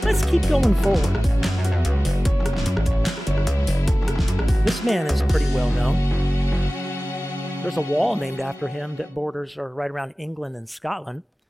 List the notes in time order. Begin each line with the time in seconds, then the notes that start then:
Already playing: F#3 B3 F#4
0.02 G1 F#4, closed hi-hat
0.13 cross-stick
0.23 C#2, closed hi-hat
0.43 F#1, open hi-hat
0.63 F#1 E4, kick, closed hi-hat
0.84 cross-stick, closed hi-hat
0.94 kick, snare
1.04 F#2, closed hi-hat
1.15 A1, cross-stick
1.24 C#4, kick, open hi-hat
1.44 F#2, snare, clap, closed hi-hat
1.65 F#4, closed hi-hat
1.85 C#2, closed hi-hat
2.05 F#1, open hi-hat
2.25 F#1 E4 C#5, kick, closed hi-hat
2.46 cross-stick, closed hi-hat
2.57 snare
2.66 F#2, closed hi-hat
2.77 A1, cross-stick
2.86 C#5, kick, closed hi-hat
3.06 snare, clap, closed hi-hat
3.17 cross-stick
3.27 G1 C#5, closed hi-hat
3.38 cross-stick
3.47 C#2, closed hi-hat
3.67 F#1, open hi-hat
3.88 F#1 A4, kick, closed hi-hat
4.08 cross-stick, closed hi-hat
4.19 kick, snare
4.28 F#2, closed hi-hat
4.39 A1, cross-stick
4.48 F#4, kick, open hi-hat
4.69 snare, clap, closed hi-hat
4.89 F#4, closed hi-hat
5.09 C#2, closed hi-hat
5.29 F#1 C#3 F#3 C#4 F#4 F#5, kick, crash